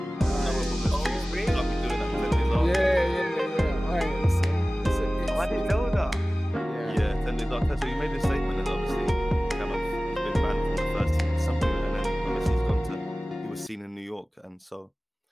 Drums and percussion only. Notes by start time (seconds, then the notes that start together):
0.21 kick, closed hi-hat
0.63 closed hi-hat
0.86 kick
1.05 finger snap, closed hi-hat
1.47 kick, closed hi-hat
1.90 closed hi-hat
2.32 kick, closed hi-hat
2.55 kick
2.74 finger snap, closed hi-hat
3.59 kick, closed hi-hat
4.01 closed hi-hat
4.24 kick
4.43 finger snap, closed hi-hat
4.85 kick, closed hi-hat
5.28 closed hi-hat
5.70 kick, closed hi-hat
5.93 kick
6.12 finger snap, closed hi-hat
6.97 kick, closed hi-hat
7.39 closed hi-hat
7.62 kick
7.81 finger snap, closed hi-hat
8.24 kick, closed hi-hat
8.66 closed hi-hat
9.08 kick, closed hi-hat
9.31 kick
9.51 finger snap, closed hi-hat
10.35 kick, closed hi-hat
10.77 closed hi-hat
11.00 kick
11.19 finger snap, closed hi-hat
11.61 kick, closed hi-hat
12.04 closed hi-hat
12.46 kick, closed hi-hat
12.69 kick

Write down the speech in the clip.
And I know we're from the Oh, streets, but you can't be doing that ten days after. yeah, man. yeah, yeah. All right, listen, listen. It's, Oh, I didn't it's- know that. Yeah, yeah, it- ten days after. So he made this statement, and obviously, kind of, he's been banned from the first team or something. And then Yeah. obviously, he's gone to. He was seen in New York, and so